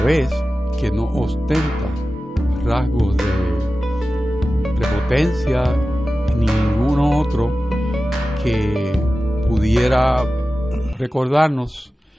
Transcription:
Already playing: 808-style bass B1, synth keys F#3 A3 B3 D4, analog synth pad A4 B4 B5, clean electric guitar E5
0.31 clean electric guitar D5, closed hi-hat
0.73 closed hi-hat
1.12 synth keys C#3 F#3 A3 B3 D4
1.23 synth keys E4
1.55 clap, closed hi-hat
1.96 closed hi-hat
2.36 808-style bass B1, synth keys F#3 A3 B3 C#4 D4, kick, closed hi-hat
3.00 808-style bass B1, kick
3.19 clean electric guitar C#5, clap, closed hi-hat
3.60 closed hi-hat
3.83 clean electric guitar B4
4.01 clean electric guitar A4, closed hi-hat
4.41 808-style bass B1, synth keys C#3 F#3 A3 B3, kick
4.65 clean electric guitar C#5
4.83 clean electric guitar D5, clap, closed hi-hat
5.24 clean electric guitar A4, closed hi-hat
5.47 clean electric guitar D5
5.65 808-style bass B1, synth keys D3 F#3 A3 B3 C#4, clean electric guitar C#5, kick, closed hi-hat
5.75 synth keys D4
6.07 clean electric guitar D5
6.28 808-style bass B1, kick
6.48 clean electric guitar C#5, clap, closed hi-hat
6.88 closed hi-hat
7.12 clean electric guitar B4
7.30 closed hi-hat
7.70 synth keys C#3 F#3 A3 B3, clean electric guitar B4
7.94 clean electric guitar D5
8.12 clap, closed hi-hat
8.38 clean electric guitar C#5
8.53 clean electric guitar A4, closed hi-hat
8.76 clean electric guitar D5
8.93 808-style bass B1, synth keys C#3 F#3 A3 B3 E4, kick, closed hi-hat
9.57 808-style bass B1, kick
9.77 clean electric guitar C#5, clap, closed hi-hat
10.17 clean electric guitar D5, closed hi-hat

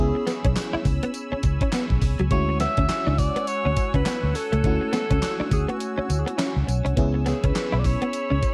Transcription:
Already playing: fingered electric bass C#2, fm electric piano B3, analog synth pad C#5 G#5 B5 E6
0.00 fm electric piano C#4 E4 G#4, alto saxophone G#4
0.15 muted clean electric guitar stroke
0.27 clean electric guitar B3, snare, closed hi-hat, tambourine
0.45 fingered electric bass B1, clean electric guitar C#4, kick, closed hi-hat
0.56 snare, clap, closed hi-hat, tambourine
0.73 clean electric guitar E4, muted fingered electric bass stroke
0.85 fingered electric bass C#2, muted clean electric guitar stroke, kick, open hi-hat, tambourine
1.03 clean electric guitar B3, closed hi-hat
1.14 closed hi-hat, tambourine
1.32 clean electric guitar C#4, muted fingered electric bass stroke
1.43 fingered electric bass C#2, muted clean electric guitar stroke, kick, closed hi-hat, tambourine
1.61 clean electric guitar C#4, kick, closed hi-hat
1.72 clean electric guitar B3, snare, clap, closed hi-hat, tambourine
1.90 fingered electric bass B1, kick
2.02 fingered electric bass C2, muted clean electric guitar stroke, kick, open hi-hat, tambourine
2.19 fingered electric bass C#2, clean electric guitar F#3, closed hi-hat
2.31 fingered electric bass D2, fm electric piano G#3 C#4 E4 F#4, alto saxophone C#5, analog synth pad F#5 E6, kick, closed hi-hat
2.49 muted clean electric guitar stroke
2.60 clean electric guitar B3, alto saxophone E5, snare, closed hi-hat, tambourine
2.77 fingered electric bass D2, clean electric guitar C#4, kick, closed hi-hat
2.89 snare, clap, closed hi-hat, tambourine
3.07 fingered electric bass C#2, clean electric guitar D4
3.18 alto saxophone D5, muted clean electric guitar stroke, kick, open hi-hat, tambourine
3.36 clean electric guitar B3, closed hi-hat
3.47 alto saxophone C#5, closed hi-hat, tambourine
3.65 fingered electric bass D2, clean electric guitar C#4
3.76 muted clean electric guitar stroke, kick, closed hi-hat, tambourine
3.94 fingered electric bass C#2, clean electric guitar C#4, alto saxophone B4, kick, closed hi-hat
4.06 clean electric guitar B3, snare, clap, closed hi-hat, tambourine
4.23 fingered electric bass D2
4.35 alto saxophone A4, muted clean electric guitar stroke, open hi-hat, tambourine
4.52 fingered electric bass C#2, clean electric guitar A3, closed hi-hat
4.64 fingered electric bass D2, fm electric piano A3 C#4 E4 F#4, kick, closed hi-hat
4.81 muted clean electric guitar stroke
4.93 clean electric guitar B3, alto saxophone A4, snare, closed hi-hat, tambourine
5.11 fingered electric bass C#2, clean electric guitar C#4, kick, closed hi-hat
5.22 snare, clap, closed hi-hat, tambourine
5.40 clean electric guitar D4, muted fingered electric bass stroke
5.51 fingered electric bass D2, alto saxophone G#4, muted clean electric guitar stroke, kick, closed hi-hat, tambourine
5.68 clean electric guitar B3, alto saxophone F#4, closed hi-hat
5.80 closed hi-hat, tambourine
5.98 clean electric guitar C#4, muted fingered electric bass stroke
6.09 fingered electric bass D2, muted clean electric guitar stroke, closed hi-hat, tambourine
6.19 alto saxophone G#4
6.26 clean electric guitar B3, alto saxophone F#4, closed hi-hat
6.37 clean electric guitar C#4, alto saxophone E4, snare, clap, closed hi-hat, tambourine
6.46 alto saxophone F#4
6.56 fingered electric bass C#2
6.67 fingered electric bass B1, muted clean electric guitar stroke, closed hi-hat, tambourine
6.85 fingered electric bass C2, clean electric guitar C#4, closed hi-hat
6.96 fingered electric bass C#2, fm electric piano B3 C#4 E4 G#4, analog synth pad B5 E6, kick, closed hi-hat
7.14 muted clean electric guitar stroke
7.26 clean electric guitar B3, alto saxophone G#4, snare, closed hi-hat, tambourine
7.44 fingered electric bass C#2, clean electric guitar C#4, alto saxophone B4, kick, closed hi-hat
7.55 snare, clap, closed hi-hat, tambourine
7.72 fingered electric bass B1, clean electric guitar E4
7.79 alto saxophone D5
7.84 alto saxophone C#5, muted clean electric guitar stroke, kick, open hi-hat, tambourine
8.02 clean electric guitar B3, closed hi-hat
8.13 closed hi-hat, tambourine
8.30 fingered electric bass C#2, clean electric guitar C#4
8.42 muted clean electric guitar stroke, kick, closed hi-hat, tambourine

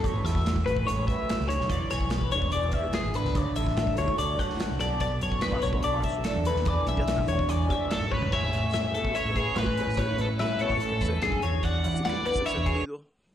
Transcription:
Already playing: clean electric guitar F#3 F#4
0.03 fingered electric bass A1, clean electric guitar A2 A4 C#5, kick, closed hi-hat
0.14 clean electric guitar B4
0.24 fingered electric bass E2, clean electric guitar F#4 E5, snare, closed hi-hat
0.35 kick, snare
0.46 snare, closed hi-hat
0.56 kick
0.65 fingered electric bass A1, clean electric guitar A3 C#4 B4, closed hi-hat
0.77 kick
0.87 fingered electric bass A1, clean electric guitar F#4 C#5, closed hi-hat
1.07 clean electric guitar B4 E5, kick, closed hi-hat
1.29 clean electric guitar C#3, snare, closed hi-hat
1.40 fingered electric bass C#2, snare
1.48 clean electric guitar D3 C#5, closed hi-hat
1.61 fingered electric bass B1, snare
1.69 fingered electric bass E1, clean electric guitar E3 C#5 D5, kick, closed hi-hat
1.90 fingered electric bass B1, clean electric guitar G#4 C#5, snare, closed hi-hat
2.01 kick
2.10 clean electric guitar B4, snare, closed hi-hat
2.21 kick
2.31 fingered electric bass E1, clean electric guitar B3 D4 C#5, closed hi-hat
2.42 kick
2.52 fingered electric bass E1, clean electric guitar G#4 D5, closed hi-hat
2.72 clean electric guitar E5, kick, closed hi-hat
2.76 clean electric guitar E5
2.93 clean electric guitar B2 G#4, snare, closed hi-hat
3.05 fingered electric bass G#1
3.14 clean electric guitar D4 B4, closed hi-hat
3.25 fingered electric bass C#2, snare
3.35 fingered electric bass D2, clean electric guitar D3 C#5 D5, kick, closed hi-hat
3.56 fingered electric bass A1, clean electric guitar A4 E5, closed hi-hat
3.66 kick, snare
3.77 snare, closed hi-hat
3.87 kick
3.97 fingered electric bass D2, clean electric guitar D4 F#4 C#5, closed hi-hat
4.08 kick
4.18 fingered electric bass D2, clean electric guitar A4 D5, closed hi-hat
4.38 clean electric guitar C#5 F#5, kick, closed hi-hat
4.50 snare
4.60 clean electric guitar A2, snare, closed hi-hat
4.72 fingered electric bass C2
4.80 fingered electric bass B1, clean electric guitar B2 A4 D5, closed hi-hat
5.00 clean electric guitar F#4 D5, kick, closed hi-hat
5.21 fingered electric bass F#2, clean electric guitar C#5, closed hi-hat
5.32 kick
5.41 clean electric guitar B3 D4 B4, snare, closed hi-hat
5.52 kick
5.62 fingered electric bass B1, clean electric guitar F#4 C#5, closed hi-hat
5.73 kick
5.83 fingered electric bass B1, clean electric guitar A4 D5, closed hi-hat
6.03 clean electric guitar F#3 E5, kick, closed hi-hat
6.24 clean electric guitar D4 A4, snare, closed hi-hat
6.36 fingered electric bass E2
6.45 clean electric guitar B2 A4 B4, closed hi-hat
6.55 fingered electric bass D#2, snare
6.65 fingered electric bass E2, clean electric guitar E3 G#3 D4 G#4 B4 D5, kick, closed hi-hat
6.87 fingered electric bass B1, clean electric guitar G#4 E5, closed hi-hat
6.97 kick
7.08 snare, closed hi-hat
7.18 kick
7.28 fingered electric bass E2, clean electric guitar G#3 D4 C#5, closed hi-hat
7.39 kick
7.49 fingered electric bass E2, clean electric guitar G#4 D5, closed hi-hat
7.70 clean electric guitar D5 E5, kick, closed hi-hat
7.90 clean electric guitar F#3, overdriven electric guitar A4, snare, closed hi-hat
8.01 fingered electric bass G#2
8.09 clean electric guitar G#3 C#5, kick
8.14 overdriven electric guitar B4
8.21 fingered electric bass C#3, floor tom
8.32 fingered electric bass A2, clean electric guitar A2 G#4 C#5, overdriven electric guitar E5, kick, crash
8.53 fingered electric bass A2, clean electric guitar C#4, snare, closed hi-hat
8.73 clean electric guitar G#4 E5, snare, closed hi-hat
8.94 clean electric guitar A3 A4, closed hi-hat
9.04 clean electric guitar B4, kick
9.15 clean electric guitar C#4 E5, overdriven electric guitar C#5, closed hi-hat
9.25 fingered electric bass A2
9.36 clean electric guitar G#4 B4, kick, closed hi-hat
9.56 fingered electric bass A2, clean electric guitar E3 G#4 B4, overdriven electric guitar B4, snare, closed hi-hat
9.66 kick
9.76 clean electric guitar C#4, closed hi-hat
9.87 fingered electric bass A2
9.97 clean electric guitar A2 E4 C#5, fingered electric bass A2, overdriven electric guitar B4, kick, closed hi-hat
10.18 fingered electric bass A2, clean electric guitar C#4 B4, overdriven electric guitar A4, closed hi-hat
10.39 clean electric guitar E4 E5, overdriven electric guitar B4, snare, closed hi-hat
10.59 clean electric guitar A3 E4 C#5, overdriven electric guitar A4, closed hi-hat
10.70 fingered electric bass A2, kick
10.80 clean electric guitar C#4 A4, closed hi-hat
10.92 fingered electric bass A2
11.01 fingered electric bass E2, clean electric guitar C#3 B4, kick, closed hi-hat
11.21 fingered electric bass F#2, clean electric guitar D3 G#4, snare, closed hi-hat
11.32 kick
11.41 fingered electric bass E2, clean electric guitar E3 F#4 C#5, closed hi-hat
11.63 fingered electric bass E2, clean electric guitar D4 D5, overdriven electric guitar F#5, kick, closed hi-hat
11.84 fingered electric bass E3, clean electric guitar E4, closed hi-hat
11.93 clean electric guitar F#4
12.04 clean electric guitar G#3 B4 F#5, overdriven electric guitar D5, snare, closed hi-hat
12.25 clean electric guitar D4 B4, overdriven electric guitar D5, closed hi-hat
12.36 kick
12.46 clean electric guitar B4 E5, overdriven electric guitar C#5, closed hi-hat
12.57 fingered electric bass E2
12.66 clean electric guitar B2 F#4 G#4, kick, closed hi-hat

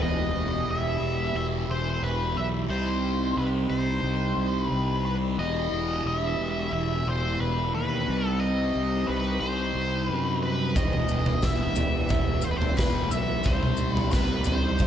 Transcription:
0.00 fingered electric bass E1, distorted electric guitar E2 B2 E3, harmonium G3 E4 G4, lead electric guitar D#5
0.35 fingered electric bass E1
0.68 fingered electric bass E1, lead electric guitar E5
1.01 fingered electric bass E1
1.35 fingered electric bass E1, lead electric guitar E5
1.69 fingered electric bass E1, lead electric guitar C5
2.02 fingered electric bass E1, lead electric guitar B4
2.36 fingered electric bass B1, lead electric guitar E5
2.69 fingered electric bass C2, distorted electric guitar C3 G3 C4, harmonium C4 D#4 G4, lead electric guitar C5
3.37 fingered electric bass C2, lead electric guitar B4
3.70 fingered electric bass C2, lead electric guitar C5
4.03 fingered electric bass C2
4.37 fingered electric bass C2
4.61 lead electric guitar B4
4.72 fingered electric bass C2
5.05 lead electric guitar B4
5.38 fingered electric bass E1, distorted electric guitar E2 B2 E3, harmonium G3 E4, lead electric guitar D#5
5.72 fingered electric bass E1
6.06 fingered electric bass E1, lead electric guitar D#5
6.18 lead electric guitar E5
6.39 fingered electric bass E1
6.73 fingered electric bass E1, lead electric guitar E5
7.07 fingered electric bass E1, lead electric guitar C5
7.40 fingered electric bass E1, lead electric guitar B4
7.74 fingered electric bass D#2, lead electric guitar B4
8.07 fingered electric bass C2, distorted electric guitar C3 G3 C4, harmonium C4 D#4 G4
8.26 lead electric guitar A4
8.40 lead electric guitar D#5
8.76 fingered electric bass C2
9.07 fingered electric bass C2, lead electric guitar B4
9.40 fingered electric bass C2, lead electric guitar C5
9.75 fingered electric bass C2
10.06 fingered electric bass F#2, lead electric guitar B4
10.43 lead electric guitar B4
10.75 fingered electric bass E1, distorted electric guitar E2 B2 E3, harmonium E4, lead electric guitar D#5, kick, floor tom, maracas
10.79 harmonium B3
10.93 mid tom
11.09 fingered electric bass E1, maracas
11.26 floor tom, mid tom
11.42 fingered electric bass E1, lead electric guitar E5, kick, snare, maracas
11.76 fingered electric bass E1, floor tom, maracas
12.09 fingered electric bass E1, lead electric guitar E5, kick, floor tom, maracas
12.42 fingered electric bass E1, lead electric guitar C5, maracas
12.51 lead electric guitar B4
12.57 lead electric guitar C5
12.62 floor tom
12.77 fingered electric bass E1, lead electric guitar B4, kick, snare, maracas
13.11 fingered electric bass B1, lead electric guitar E5, maracas
13.43 fingered electric bass C2, distorted electric guitar C3 G3 C4, harmonium C4 D#4, lead electric guitar C5, kick, floor tom, maracas
13.63 mid tom
13.77 maracas
13.94 lead electric guitar B4, floor tom, mid tom
14.11 fingered electric bass C2, lead electric guitar B4, kick, snare, maracas
14.44 fingered electric bass C2, lead electric guitar C5, floor tom, maracas
14.79 fingered electric bass C2, kick, floor tom, maracas

